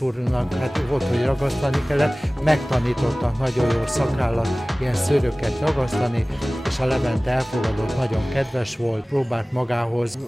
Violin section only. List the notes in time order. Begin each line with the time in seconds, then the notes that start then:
0.27 E4 A4 G#5
1.25 D#5
2.23 E4 C#5 B5
3.22 D#4 B4 A5
4.20 A4 G#5
5.18 D#5 G#5
6.17 E4 C#5 B5
7.15 D#4 B4 A5
7.64 E4 D#5 G#5
8.13 E4 A4 G#5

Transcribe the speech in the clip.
úrnak hát volt, hogy ragasztani kellett, megtanítottak nagyon jó szakállat, ilyen szőröket ragasztani, és a Levente elfogadott, nagyon kedves volt, próbált magához